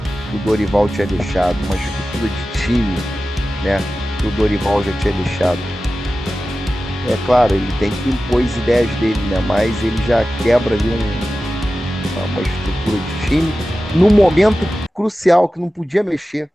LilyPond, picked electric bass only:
\new Staff \with { instrumentName = "Picked electric bass" } { \clef bass \time 4/4 \key des \mixolydian \tempo 4 = 145 des,8 ces,8 des,8 des,8 f,,8 f,,8 des,8 des,8 | des,8 des,8 des,4 des,8 aes,,8 des,8 des,8 | des,8 des,8 des,8 des,8 des,8 aes,,8 des,8 des,8 | ges,,8 ges,,8 ges,,4 ges,,8 des,8 ges,,8 ges,,8 |
ges,,8 ges,,8 ges,,8 ges,,8 ges,,8 des,8 ges,,8 ces,8 | des,8 des,8 des,4 des,8 aes,,8 des,8 des,8 | des,8 des,8 des,8 des,8 des,8 aes,,8 des,8 aes,,8 | ges,,8 ges,,8 ges,,4 ges,,8 des,8 ges,,8 d,8 |
ees,,8 ees,,8 ees,,8 ees,,8 ees,,8 bes,,8 ees,,8 ees,,8 | }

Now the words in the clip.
Que o Dorival tinha deixado, uma estrutura de time, né? Que o Dorival já tinha deixado. É claro, ele tem que impor as ideias dele, né? Mas ele já quebra ali um, uma, uma estrutura de time no momento crucial que não podia mexer